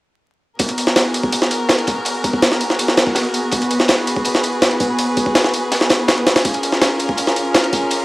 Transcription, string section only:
0.60 6.41 B3 medium
0.60 6.41 F#4 medium
0.60 8.04 G#4 medium
0.60 3.50 A#4 medium
3.52 6.42 B4 medium
6.45 8.04 C#4 medium
6.45 8.04 F4 medium
6.45 8.04 A#4 medium

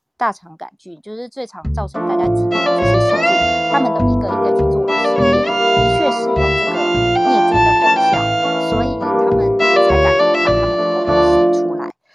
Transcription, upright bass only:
1.65 1.82 D2 medium
2.23 2.41 A1 medium
2.82 3.00 A1 medium
3.41 3.58 E2 medium
3.99 4.17 G1 medium
4.59 4.76 D2 medium
5.18 5.35 E1 medium
5.77 5.94 A#1 medium
6.36 6.53 D2 medium
6.94 7.12 A#1 medium
7.53 7.71 A1 medium
8.12 8.30 A1 medium
8.72 8.89 G1 medium
9.31 9.49 A1 medium
9.90 10.07 D2 medium
10.48 10.66 A1 medium
11.07 11.35 D2 medium

